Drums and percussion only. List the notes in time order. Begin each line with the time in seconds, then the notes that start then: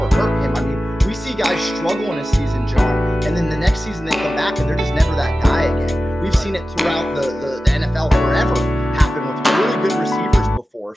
0.11 kick, closed hi-hat
0.55 closed hi-hat
1.00 kick, closed hi-hat
1.44 finger snap, closed hi-hat
1.89 closed hi-hat
2.33 kick, closed hi-hat
2.78 kick, closed hi-hat
3.22 closed hi-hat
3.67 kick, closed hi-hat
4.11 finger snap, closed hi-hat
4.56 closed hi-hat
5.00 kick, closed hi-hat
5.45 kick, closed hi-hat
5.88 closed hi-hat
6.33 kick, closed hi-hat
6.78 finger snap, closed hi-hat
7.22 closed hi-hat
7.67 kick, closed hi-hat
8.12 kick, closed hi-hat
8.55 closed hi-hat
9.00 kick, closed hi-hat
9.45 clap, closed hi-hat
9.90 closed hi-hat
10.33 kick, closed hi-hat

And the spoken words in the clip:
or hurt him. I mean, we see guys struggle in a season, John, and then the next season they come back and they're just never that guy again. We've Right. seen it throughout the, the the NFL forever happen with really good receivers before.